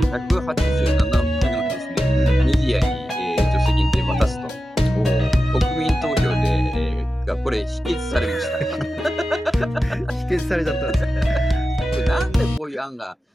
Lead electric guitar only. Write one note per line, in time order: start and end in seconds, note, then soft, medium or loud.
0.59 0.88 B4 medium
0.87 1.43 C#5 medium
1.44 1.72 E5 medium
1.72 1.80 D#5 medium
1.99 2.28 C#5 medium
2.27 2.41 B4 medium
2.40 2.83 D#5 medium
2.82 2.90 F#5 medium
3.10 3.68 G#5 loud
3.66 4.18 A#5 loud
5.06 5.20 C#5 medium
5.20 5.62 D#5 medium
5.61 5.89 F#5 medium
5.89 6.02 G#5 loud
6.02 6.17 E5 loud
6.17 6.30 F#5 loud
6.31 6.70 G#5 medium
7.86 8.15 A#4 medium
8.15 8.43 B4 medium
8.43 8.71 C#5 medium
8.71 8.97 D#5 medium
8.99 9.38 G#4 medium
10.67 10.95 C#5 medium
10.95 11.21 D#5 medium
11.25 11.53 E5 medium
11.52 11.80 F#5 medium
11.81 12.19 B4 medium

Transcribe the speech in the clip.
187億円をですね、ーうん、メディアに、えー助成金で渡すと、おお国民投票で、えーがこれ否決されました。否決されちゃったんですか？これなんでこういう案が、